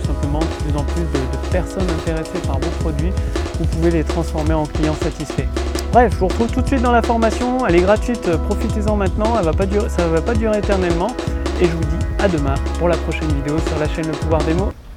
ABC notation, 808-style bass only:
X:1
M:4/4
L:1/16
Q:"Swing 16ths" 1/4=163
K:C#m
V:1 name="808-style bass" clef=bass
C,,3 G,,, E,, z G,,, z C,,8 | z3 G,,, E,, z G,,, z3 C,,4 C,,2 | C,,3 G,,, E,, z G,,, z C,,8 | z3 G,,, E,, z G,,, z3 C,,6 |
C,,3 G,,, E,, z G,,, z C,,8 | z3 G,,, E,, z G,,, z3 C,,4 C,,2 | C,,3 G,,, E,, z G,,, z C,,8 | z3 G,,, E,, z G,,, z3 C,,6 |
C,,3 G,,, E,, z G,,, z C,,8 | z3 G,,, E,, z G,,, z3 C,,4 C,,2 |]